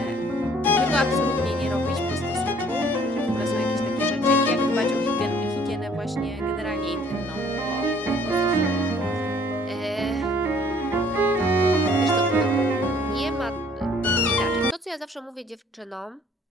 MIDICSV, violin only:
0, 0, Header, 1, 2, 480
1, 0, Start_track
1, 0, Key_signature, -5, "minor"
1, 0, Tempo, 475436
1, 417, Time_signature, 2, 2, 24, 8
1, 4264, Key_signature, -5, "major"
1, 4744, Tempo, 490196
1, 6184, Tempo, 474308
1, 12424, Tempo, 483092
1, 14779, End_track
2, 0, Start_track
2, 0, Title_t, "Violin"
2, 0, Program_c, 0, 40
2, 0, Note_on_c, 0, 72, 60
2, 415, Note_off_c, 0, 72, 0
2, 654, Note_on_c, 0, 80, 89
2, 774, Note_on_c, 0, 78, 67
2, 790, Note_off_c, 0, 80, 0
2, 895, Note_on_c, 0, 75, 85
2, 910, Note_off_c, 0, 78, 0
2, 1015, Note_on_c, 0, 72, 69
2, 1030, Note_off_c, 0, 75, 0
2, 1123, Note_on_c, 0, 73, 70
2, 1138, Note_off_c, 0, 72, 0
2, 1381, Note_on_c, 0, 72, 62
2, 1396, Note_off_c, 0, 73, 0
2, 1867, Note_on_c, 0, 73, 58
2, 1882, Note_off_c, 0, 72, 0
2, 1982, Note_on_c, 0, 77, 48
2, 1997, Note_off_c, 0, 73, 0
2, 2106, Note_on_c, 0, 75, 56
2, 2121, Note_off_c, 0, 77, 0
2, 2234, Note_off_c, 0, 75, 0
2, 2246, Note_on_c, 0, 77, 55
2, 2367, Note_on_c, 0, 78, 66
2, 2383, Note_off_c, 0, 77, 0
2, 2483, Note_off_c, 0, 78, 0
2, 2490, Note_on_c, 0, 80, 56
2, 2536, Note_off_c, 0, 80, 0
2, 2619, Note_on_c, 0, 78, 59
2, 2663, Note_off_c, 0, 78, 0
2, 2730, Note_on_c, 0, 77, 56
2, 2847, Note_on_c, 0, 74, 68
2, 2862, Note_off_c, 0, 77, 0
2, 2975, Note_on_c, 0, 72, 54
2, 2990, Note_off_c, 0, 74, 0
2, 3213, Note_on_c, 0, 74, 59
2, 3229, Note_off_c, 0, 72, 0
2, 3323, Note_off_c, 0, 74, 0
2, 3339, Note_on_c, 0, 72, 72
2, 4024, Note_off_c, 0, 72, 0
2, 4034, Note_on_c, 0, 75, 88
2, 4115, Note_off_c, 0, 75, 0
2, 4280, Note_on_c, 0, 73, 91
2, 4498, Note_off_c, 0, 73, 0
2, 4504, Note_on_c, 0, 75, 78
2, 4552, Note_off_c, 0, 75, 0
2, 4627, Note_on_c, 0, 73, 57
2, 4742, Note_off_c, 0, 73, 0
2, 4748, Note_on_c, 0, 70, 76
2, 4878, Note_on_c, 0, 72, 66
2, 4892, Note_off_c, 0, 70, 0
2, 5097, Note_on_c, 0, 73, 59
2, 5112, Note_off_c, 0, 72, 0
2, 5231, Note_on_c, 0, 68, 57
2, 5246, Note_off_c, 0, 73, 0
2, 5710, Note_off_c, 0, 68, 0
2, 6668, Note_on_c, 0, 73, 40
2, 7110, Note_off_c, 0, 73, 0
2, 7143, Note_on_c, 0, 75, 53
2, 9023, Note_off_c, 0, 75, 0
2, 9062, Note_on_c, 0, 72, 47
2, 9783, Note_off_c, 0, 72, 0
2, 10528, Note_on_c, 0, 68, 50
2, 11004, Note_on_c, 0, 73, 60
2, 11019, Note_off_c, 0, 68, 0
2, 11471, Note_off_c, 0, 73, 0
2, 11477, Note_on_c, 0, 75, 67
2, 11954, Note_on_c, 0, 77, 79
2, 11970, Note_off_c, 0, 75, 0
2, 12405, Note_off_c, 0, 77, 0
2, 12411, Note_on_c, 0, 72, 66
2, 12906, Note_on_c, 0, 73, 52
2, 12921, Note_off_c, 0, 72, 0
2, 13636, Note_off_c, 0, 73, 0
2, 14121, Note_on_c, 0, 90, 85
2, 14235, Note_on_c, 0, 89, 76
2, 14250, Note_off_c, 0, 90, 0
2, 14342, Note_on_c, 0, 86, 85
2, 14357, Note_off_c, 0, 89, 0
2, 14455, Note_on_c, 0, 84, 66
2, 14470, Note_off_c, 0, 86, 0
2, 14696, Note_off_c, 0, 84, 0
2, 14702, Note_on_c, 0, 86, 74
2, 14779, Note_off_c, 0, 86, 0
2, 14779, End_track
0, 0, End_of_file